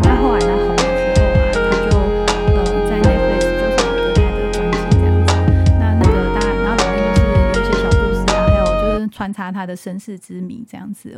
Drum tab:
HH |x-x-x-x-x-x-x-x-|x-x-x-x-x-x-x-x-|x-x-x-x-x-x-x-x-|
CP |----x-------x---|----x-------x---|----x-------x---|
SD |---------r------|---------r------|---------r------|
BD |o-----oo--o--o--|o-----o---o--oo-|o-----oo--o--o--|